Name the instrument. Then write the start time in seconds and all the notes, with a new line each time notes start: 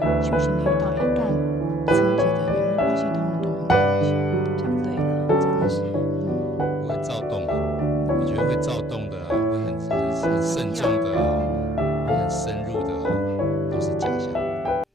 grand piano
Already playing: G2 D3 E3 B3 D4 E4 B4 C#5 D5
0.02 D2 E5
0.06 B4
0.33 D3 B4
0.66 E3 C#5
0.97 B3 B4 D5
1.29 D3
1.61 E3
1.88 A2 E4 G4 B4
2.18 E3 C#5
2.48 G3 D5
2.78 C#4 G4 C#5 E5
3.10 E3
3.39 G3
3.70 G2 B4 D5 F#5
4.00 D3
4.32 F#3
4.64 B3
4.97 D3 D5
5.29 F#3 C#4 A4
5.62 G2 D4 B4
5.94 D3 E4 C#5
6.26 B3 F#4 D5
6.58 D3 B4 F#5
6.89 G4 E5
7.21 F#4 D5
7.48 D2 G4 E5
7.79 D3 F#4 D5
8.09 B3 E4 C#5
8.38 D3 D4 B4
9.30 A2 E4 C#5
9.63 E3
9.91 C#4 G4 E5
10.23 E3 E4 B4
10.84 E4 C#5
11.13 D2 F4 D5
11.48 A2
11.78 D3 G4 E5
12.08 F3 A4 F5
12.74 C#4 A4
13.05 D4 B4
13.09 G2
13.39 D3 E4 C#5
13.72 E3 F#4 D5
14.02 B3 B4 F#5
14.35 G4 E5
14.65 B4 G5